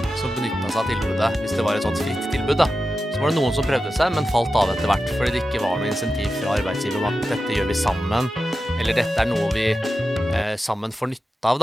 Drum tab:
CC |x---------------|----------------|----------------|----------------|
HH |--x-x-x-x-x-x-x-|x-x-x-x-x-x-x-x-|x-x-x-o-x-x-x-x-|x-x-x-o-x-x-----|
SD |----o----o--o---|----o-o--o--oo--|----o-o--o--o---|----o----o--o---|
T2 |----------------|----------------|----------------|--------------o-|
FT |----------------|----------------|----------------|---------------o|
BD |o-----o-o-----o-|o-----o-o-o---o-|o-----o-o-----o-|o-----o-o-o-----|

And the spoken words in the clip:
som benytta seg av tilbudet, hvis det var et sånt fritt tilbud. da. Så var det noen som prøvde seg, men falt av etter hvert fordi det ikke var noe insentiv fra arbeidsgiver om at dette gjør vi sammen, eller dette er noe vi eh, sammen får nytte av.